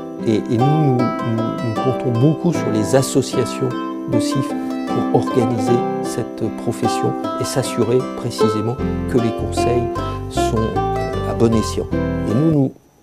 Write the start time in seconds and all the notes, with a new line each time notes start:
Already playing: C4 E4 G4 C5
0.19 G3 C4 E4 C5
0.58 C4 E4 G4 C5
0.99 E4
1.19 C5
1.36 C4 E4 C5
1.58 E5
1.75 G3 C4 E4 G4 C5 D5
2.15 C5
2.54 A2 E3 G3 C4 E4 A4
2.92 G3 C4 E4 A4 D5
3.31 G3 C4 E4 A4
3.70 G3 C4 E4 A4 C5
4.13 D4
4.32 C5
4.49 G3 C4 E4 A4
4.70 E5
4.87 G3 C4 E4 D5
4.91 A4
5.27 D4 C5
5.41 C4
5.50 B3
5.58 C4
5.66 C3 E3 G3 C4 E4 G4 C5
6.05 G3 C4 E4 C5 D5
6.43 G3 C4 E4 C5
6.83 G3 C4 E4 G4 C5
7.24 E4
7.44 C5
7.61 G3 C4 E4 C5
7.82 E5
7.99 G3 C4 E4 C5 D5
8.38 A4 C5
8.78 F1 F3 G3 C4 G4 A4
9.16 C4 F4 G4 A4 D5
9.39 F1
9.56 G3 C4 F4 G4 A4
9.95 G1 C4 E4 G4 A4 C5
10.35 C2 F4
10.56 C5
10.74 A1 C4 G4 A4
10.96 E5
11.13 G1 G3 C4 G4 A4 D5
11.52 F1 C5
11.91 E1 E3 G3 C4 E4 C5
12.30 C4 E4 C5 D5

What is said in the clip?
Et, nous, nous, nous, comptons beaucoup sur les associations de CIF pour organiser cette profession et s'assurer précisément que les conseils sont euh, à bon escient. Et nous, nous,